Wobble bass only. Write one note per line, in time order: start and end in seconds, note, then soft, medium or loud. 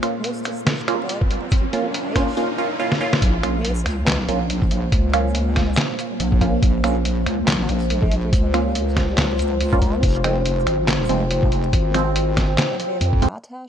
3.22 3.84 A#1 loud
3.86 4.27 C#2 loud
4.28 4.91 A#1 loud
4.92 5.76 C#2 medium
6.20 6.61 A#1 loud
6.62 7.25 A#1 loud
7.26 7.67 C#2 loud
7.69 8.31 A#1 medium
8.33 9.16 C#2 loud
9.18 10.01 C#2 loud
10.03 10.65 F1 loud
10.67 11.08 G#1 medium
11.09 11.72 F1 medium
11.73 12.57 G#1 loud
13.01 13.29 F2 loud